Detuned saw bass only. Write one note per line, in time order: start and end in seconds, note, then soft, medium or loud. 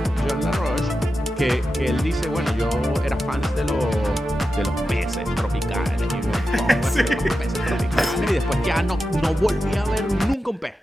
0.18 0.27 A1 medium
0.42 0.51 A1 medium
0.78 0.87 A1 medium
0.90 0.99 A1 medium
1.14 1.23 D2 medium
1.38 1.48 C2 medium
1.63 1.72 D2 medium
1.75 1.84 D2 loud
1.87 1.96 D2 medium
2.11 2.20 D2 medium
2.35 2.44 D2 medium
2.71 2.81 D2 loud
2.84 2.93 D2 medium
3.08 3.17 D2 medium
3.32 3.41 C2 medium
3.56 3.65 D2 medium
3.68 3.78 D2 loud
3.80 3.90 D2 medium
4.05 4.14 D2 medium
4.29 4.38 D1 medium
4.65 4.74 D2 loud
4.77 4.86 D1 medium
5.01 5.11 A#1 medium
5.26 5.35 F1 medium
5.50 5.59 A#1 medium
5.62 5.71 A#1 medium
5.74 5.83 A#1 medium
5.98 6.07 A#1 medium
6.22 6.31 A#1 medium
6.58 6.68 A#1 loud
6.71 6.80 A#1 medium
6.95 7.04 A#1 medium
7.19 7.28 F1 medium
7.43 7.52 A#1 medium
7.55 7.65 A#1 loud
7.68 7.77 A#1 medium
7.92 8.01 A#1 medium
8.16 8.25 A#1 medium
8.52 8.61 A#1 medium
8.64 8.73 A#1 medium
8.89 8.98 G1 medium
9.13 9.22 F1 medium
9.37 9.46 G1 medium
9.49 9.58 G1 loud
9.61 9.70 G1 medium
9.85 9.94 G1 medium
10.09 10.19 G1 medium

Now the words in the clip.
John LaRoche, que, que él dice, bueno, yo era fans de los, de los peces tropicales y me pongo a hacer los peces tropicales y después ya no, no volví a ver nunca un pez.